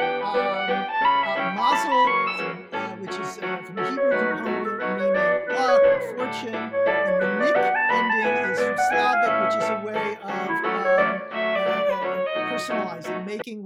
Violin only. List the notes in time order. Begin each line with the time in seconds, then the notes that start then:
0.01 G5
0.23 B4
0.36 D5
0.56 F#5
0.70 G5
0.91 A5
1.05 B5
1.25 E5
1.39 G5
1.60 B5
1.72 A5
1.91 B5
2.07 C#6
2.27 E6
11.35 E5
11.55 D5
11.91 B4
12.04 C#5
12.26 D#5